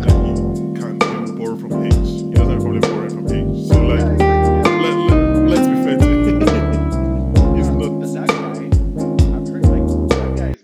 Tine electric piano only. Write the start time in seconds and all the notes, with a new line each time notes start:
Already playing: C#3 F#3 G#3 A#3
0.06 D#3 G3 A3 C4
0.10 F4
1.70 D#3 G3 A3 C4
1.75 F4
2.34 D#3 G3 A3 C4
2.39 F4
3.25 D#3 G3 A3 C4
3.29 G4
3.70 D#3 G3 A#3 D4
3.75 F4
4.42 D#3 G3 A#3 D4
4.47 F4
5.32 D#3 G3 A#3 D4
5.36 D#4
5.43 F4
6.42 D3 F#3 A3 C#4
6.47 E4
7.34 D#3 G#3 C4 C#4
7.38 E4
7.45 F4
8.96 D#3 G#3 C4 C#4
9.01 F4
9.61 D#3 G#3 C4 C#4
9.66 F4